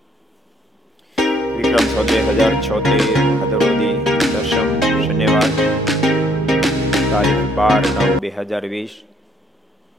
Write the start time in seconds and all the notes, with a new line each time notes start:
1.18 C4 D#4 G4 A#4
1.63 C4 D#4 G4 A#4
1.79 snare
2.09 C4 D#4 G4 A#4, snare
2.39 C#3 C4 C#4 F4 A#4
2.85 C#3 C4 C#4 F4 A#4
3.00 cross-stick, snare
3.15 C#3 C4 C#4 F4 A#4
3.60 D#3 A#3 D#4 G4 A#4
4.06 A#3 D#4 G4 A#4
4.21 snare
4.52 A#3 D#4 G4 A#4
4.82 C4 D#4 G#4 C5
5.27 C4 D#4 G#4 C5
5.42 cross-stick, snare
5.57 C4 D#4 G#4 C5
5.88 snare
6.03 C4 D#4 G4 A#4
6.48 C4 D#4 G4 A#4
6.64 snare
6.93 C4 D#4 G4 A#4, snare
7.24 C#3 C4 C#4 F4 A#4
7.69 C#3 C4 C#4 F4 A#4
7.85 cross-stick, snare
8.00 C#3 C4 C#4 F4 A#4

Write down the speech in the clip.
વિક્રમ સંવત બે હજાર છોતેર, ભાદરવદી દશમ શનિવાર, તારીખ બાર નવ બે હજાર વીસ,